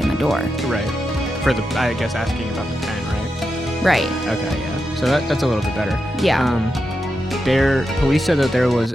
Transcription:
Already playing: C#4 E4 C#5 C#6
0.01 E1 E3 G#3 B3 D#4 G#4 B4 D#5, kick, closed hi-hat
0.29 D#4 G#4, closed hi-hat
0.33 B3
0.45 E1
0.58 G#4, snare, closed hi-hat, tambourine
0.86 E1 B3 C#4, closed hi-hat
1.09 G#3 D#4
1.14 B3 C#4 D#4, kick, closed hi-hat
1.20 G#4
1.26 B3
1.35 C#4 B5
1.42 G#1 G#4, kick, closed hi-hat
1.70 E1 B3, snare, closed hi-hat, tambourine
1.81 G#5
1.98 F#1 D#4, closed hi-hat
2.26 E1 E3 G#3 B3 D#4 G#4 D#5 G#5 D#6, kick, closed hi-hat
2.53 D#4 G#4, closed hi-hat
2.57 B3
2.69 E1
2.82 G#4, snare, closed hi-hat, tambourine
3.10 E1 B3, kick, closed hi-hat
3.36 G#3 B3, closed hi-hat
3.42 E4 G#4
3.66 E1 G#4, closed hi-hat
3.94 B3 D#4, snare, closed hi-hat, tambourine
4.23 D#4, closed hi-hat
4.49 E1 E3 G#3 B3 D#4 G#4, kick, closed hi-hat
4.77 G#4, closed hi-hat
4.92 E1
5.06 E4 G#4, snare, closed hi-hat, tambourine
5.34 E1 B3, closed hi-hat
5.60 G#3 B3 D#4, kick, closed hi-hat
5.64 D#4 G#4
5.68 G#4
5.91 G#1 G#4, kick, closed hi-hat
6.19 E1 B3, snare, closed hi-hat, tambourine
6.47 E1 D#4 F#5, closed hi-hat
6.74 F#1 F#3 C#4 E4 F#4 A#4 C#5 F#5 A#5 E6, kick, closed hi-hat
6.91 F#4
7.02 E4 A#4, closed hi-hat
7.06 C#4
7.17 F#1
7.31 G#4 A#4, snare, closed hi-hat, tambourine
7.59 F#1 C#4, kick, closed hi-hat
7.84 F#3 C#4, closed hi-hat
7.88 E4 A#4
7.93 A#4
8.15 F#1 A#4, closed hi-hat
8.26 F#5
8.43 C#4, snare, closed hi-hat, tambourine
8.71 E4, closed hi-hat

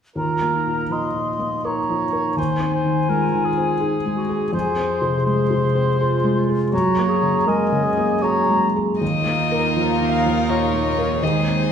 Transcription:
0.15 D#2 F4 A#4 A#5
0.41 A#3
0.55 D#4
0.66 A#2
0.89 F3 D#5 C6
1.15 A#2
1.39 A#3
1.64 D#4 A#4 C#5 A#5
1.89 F3
2.12 A#4
2.36 D#2 C5 G#5
2.60 C4
2.74 C5
2.85 D#3
3.09 G#3 F4 A#4
3.34 D#3
3.45 G#4
3.58 C4
3.80 D#4 G#4
4.05 G#3
4.17 F#4
4.29 G#4
4.53 F2 G#4 C5 G#5
4.76 C4
4.90 C6
5.02 C3
5.26 G#3 C5
5.50 C3
5.75 C4
5.98 F4 G#4
6.24 G#3
6.35 F4
6.49 G#4
6.71 F#2 F#4 C#5 A#5
6.99 A#3
7.09 G#4
7.23 C#3
7.46 G#3 A#4 D#5 G#5
7.72 C#3
7.84 G#4
7.97 A#3
8.22 F#4 G#4 C#5 A#5
8.50 G#3
8.76 G#4
9.00 D#2 A#3 D#4 F4 A#4 D#5
9.26 A#3
9.51 A#4
9.76 F3
10.01 D#3
10.13 F5
10.26 F3
10.49 A#2 C#5
10.74 A#3
10.98 A#4
11.22 D#2 G#3 G#4 C5 D#5
11.48 C4

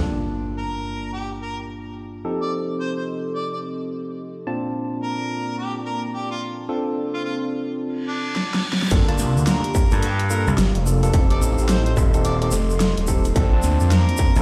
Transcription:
0.02 G2 A#3 D4 F4 G4 D5 A5, impact
0.58 A#4
1.13 G4
1.42 A#4
2.24 F3 C4 D#4 G4 A4 D#5
2.42 D5
2.80 C5
2.97 C5
3.35 D5
3.53 D5
4.47 A#2 A#3 C4 D4 F4 D5 A5
5.03 A#4
5.58 G4
5.85 A#4
6.14 G4
6.31 F4
6.69 C4 D4 F4 A4
7.14 F4
7.25 F4
7.80 reverse cymbal
8.08 D4
8.36 snare
8.54 snare
8.73 snare
8.82 snare
8.88 G1 A#3 D4 F4 G4 A4 D5 F5, kick, snare, closed hi-hat, crash, shaker
8.94 snare
9.08 A#3 D4 F4 A5, closed hi-hat
9.18 C2, snare, shaker
9.36 D2, shaker
9.47 A#4, snare, closed hi-hat, shaker
9.64 closed hi-hat
9.75 kick, shaker
9.91 G2 A#3 D4 F4 A4, closed hi-hat, shaker
10.02 G4, closed hi-hat, shaker
10.19 closed hi-hat
10.30 A#3 D4 F4 A4 A#4, shaker
10.47 C2, shaker
10.58 G1, snare, closed hi-hat, shaker
10.75 F1, closed hi-hat
10.86 A#3 D4 F4 A4, shaker
11.03 A#3 D4 F4 A4, closed hi-hat, shaker
11.13 F1 C4 D#4 G4 A4 D#5 C6, kick, closed hi-hat, shaker
11.30 C4 D#4 G4 A4 D5, closed hi-hat
11.41 A1, snare, shaker
11.58 A1, shaker
11.69 C5, snare, closed hi-hat, shaker
11.86 C5, closed hi-hat
11.97 D#1, kick, shaker
12.14 C4 D#4 G4 A4, closed hi-hat, shaker
12.24 D5, closed hi-hat, shaker
12.42 C4 D#4 G4 A4 D5, closed hi-hat
12.51 F1, snare, shaker
12.70 shaker
12.80 snare, closed hi-hat, shaker
12.97 D#1, closed hi-hat
13.07 C4 D#4 G4 A4, kick, shaker
13.25 closed hi-hat, shaker
13.35 A#1 A#3 C4 D4 F4 A4 F5 A5 D6, kick, closed hi-hat, shaker
13.53 C4 D4 F4 A5
13.62 D2, snare, shaker
13.80 F2, shaker
13.91 A#4, snare, closed hi-hat, shaker
14.09 closed hi-hat
14.17 kick, shaker
14.35 A#1 C4 D4 F4 A4, closed hi-hat, shaker

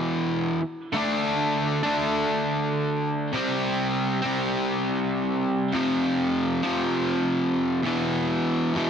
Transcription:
Already playing: E2 B2 E3
0.93 D3 A3 D4
1.83 D3 A3 D4
3.33 C3 G3 C4
4.22 C3 G3 C4
5.72 F2 C3 F3
6.63 F2 C3 F3
7.83 E2 B2 E3
8.74 E2 B2 E3

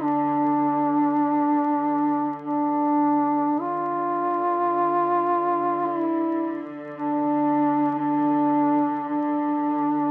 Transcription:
Already playing: D3
0.02 D4
2.44 D4
3.58 D3 F4
5.86 E4
6.93 D4
7.99 D4
9.08 D4

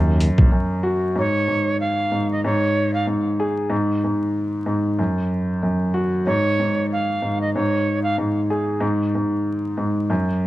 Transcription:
Already playing: D#2 F#2
0.20 closed hi-hat
0.38 A#1, kick
0.52 F#2
0.83 F#4
1.16 G#2 C#5
1.48 G#2
1.80 F5
2.11 G#2
2.32 D#5
2.44 G#2 C#5
2.94 F5
3.07 G#2
3.40 G#4
3.70 G#2
4.04 G#2
4.66 G#2
4.99 F#2
5.63 F#2
5.94 F#4
6.26 G#2 C#5
6.59 G#2
6.92 F5
7.22 G#2
7.41 D#5
7.54 G#2 C#5
8.03 F5
8.17 G#2
8.50 G#4
8.80 G#2
9.15 G#2
9.77 G#2
10.10 F#2

